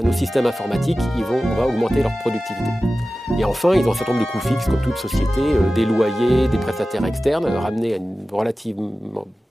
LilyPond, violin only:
\new Staff \with { instrumentName = "Violin" } { \time 4/4 \key f \minor \tempo 4 = 130 f''2 g''2 | a''2 bes''2 | des'''2 c'''2 | aes''2 g''8 f''8 e''4 |
aes''8 r2. r8 | }